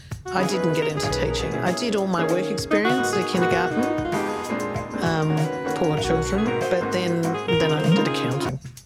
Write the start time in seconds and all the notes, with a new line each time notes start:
0.26 F#4
0.37 C#3 B3 D#4 E4 F#4 G#4
0.51 C#3 B3 D#4 E4 F#4 G#4 B4
0.82 A#4
0.97 G#4
1.01 D#3 A#3 C#4 G#4
1.11 B4
1.25 A#4
1.40 G#4
1.52 A#2 C#4 E4 G#4
1.67 A#2 C#4 E4 G#4
2.18 D#3 A#3 C#4 G#4
2.71 D#4
2.85 F#4
2.98 G#2 A#3 B3 F#4
3.13 G#4
3.33 G#2 A#3 B3 F#4
3.41 F#4
3.71 D#4
3.77 G#2 A#3 B3 F#4
4.05 F4
4.13 F2 G#3 B3 D#4 G4
4.29 G#4
4.49 A#2 G#3 C4 D4
4.93 A#2 G#3 C4 D4
5.01 F#4
5.16 A#4
5.28 D#3 A#3 C#4 F#4
5.45 B4
5.65 D#3 A#3 C#4 F#4
5.76 A#4
6.04 F#4
6.08 D#3 A#3 C#4 F#4
6.38 G#4
6.45 G#2 A#3 C4 F#4 A#4
6.62 C5
6.81 G#2 A#3 C4 F#4
7.24 G#2 A#3 C4 F#4
7.34 G#4
7.48 A#4
7.60 C#3 C4 D#4 F4
7.78 C5
7.92 C#3 A#4
7.96 C4 D#4 F4
8.06 G#4
8.35 F4
8.40 C#3 C4 D#4 F4
8.46 F#4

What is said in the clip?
I didn't get into teaching. I did all my work experience at a kindergarten, um, poor children, but then then I did accounting.